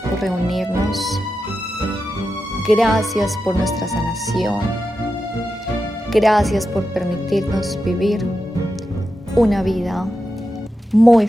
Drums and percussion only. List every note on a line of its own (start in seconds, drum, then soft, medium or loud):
0.75 taiko medium
1.81 taiko medium
3.56 taiko medium
4.62 taiko medium
6.39 taiko medium
7.47 taiko medium
8.19 taiko low-mid medium
8.55 taiko mid medium
8.91 taiko low medium
9.27 taiko soft
9.27 triangle soft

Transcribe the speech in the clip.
por reunirnos, gracias por nuestra sanación Gracias por permitirnos vivir una vida muy